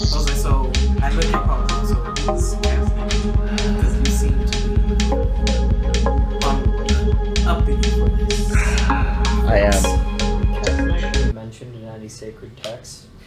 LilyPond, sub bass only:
\new Staff \with { instrumentName = "Sub bass" } { \clef bass \time 4/4 \key bes \dorian \tempo 4 = 127 f,,4. c,16 r16 f,,4~ f,,16 f,,8.~ | f,,4~ f,,16 r16 c,16 r8. aes,,16 f,,16 r8 f,,16 r16 | bes,,4. f,,16 r16 bes,,4~ bes,,16 bes,,8.~ | bes,,4~ bes,,16 r16 f,,16 r8. des,16 bes,,16 r8 bes,,16 r16 |
bes,,4. f,,16 r16 bes,,4~ bes,,16 bes,,8.~ | bes,,4~ bes,,16 r16 f,,16 r8. des,16 bes,,16 r8 bes,,16 r16 | }